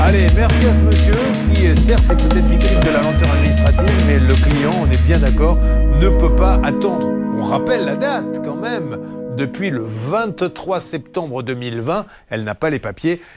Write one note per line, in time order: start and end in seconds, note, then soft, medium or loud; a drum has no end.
0.00 1.05 D#2 medium
0.00 5.31 G#3 medium
0.00 5.31 D#4 medium
0.00 5.31 B4 medium
0.00 5.36 D#5 medium
0.07 closed hi-hat medium
0.07 high conga medium
0.07 low conga medium
0.19 closed hi-hat soft
0.28 kick loud
0.28 closed hi-hat medium
0.50 snare medium
0.50 closed hi-hat medium
0.61 closed hi-hat medium
0.61 high conga medium
0.92 closed hi-hat soft
0.96 closed hi-hat medium
0.99 closed hi-hat medium
1.04 1.12 A1 medium
1.13 snare loud
1.13 closed hi-hat medium
1.25 high conga medium
1.34 closed hi-hat medium
1.46 1.78 D#2 medium
1.55 closed hi-hat medium
1.76 1.96 G#1 loud
1.76 closed hi-hat medium
1.76 high conga medium
1.76 low conga medium
1.88 closed hi-hat soft
1.98 2.74 G#1 loud
1.98 kick loud
1.98 closed hi-hat medium
2.10 low woodblock medium
2.19 closed hi-hat medium
2.31 closed hi-hat medium
2.31 high conga medium
2.31 low woodblock medium
2.61 closed hi-hat soft
2.65 closed hi-hat medium
2.68 closed hi-hat medium
2.73 2.81 A1 medium
2.82 snare loud
2.82 closed hi-hat medium
2.94 high conga medium
3.03 closed hi-hat medium
3.15 4.43 D#2 medium
3.24 snare medium
3.24 closed hi-hat medium
3.45 closed hi-hat medium
3.45 high conga medium
3.45 low conga medium
3.57 closed hi-hat soft
3.66 kick loud
3.66 closed hi-hat medium
3.78 low woodblock medium
3.88 snare medium
3.88 closed hi-hat soft
3.99 closed hi-hat medium
3.99 high conga medium
4.30 closed hi-hat soft
4.34 closed hi-hat medium
4.37 closed hi-hat medium
4.42 4.50 A1 medium
4.51 snare loud
4.51 closed hi-hat medium
4.63 high conga medium
4.72 closed hi-hat soft
4.84 5.16 D#2 medium
4.93 closed hi-hat medium
5.14 5.34 G#1 medium
5.14 closed hi-hat soft
5.14 high conga medium
5.14 low conga medium
5.26 closed hi-hat soft
5.35 6.58 G#1 medium
5.35 9.49 G#3 medium
5.35 9.49 D#4 medium
5.35 9.49 B4 medium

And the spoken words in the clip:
Allez, merci à ce monsieur qui, euh, certes, est peut-être victime de la lenteur administrative, mais le client, on est bien d'accord, ne peut pas attendre. On rappelle la date quand même. Depuis le 23 septembre 2020, elle n'a pas les papiers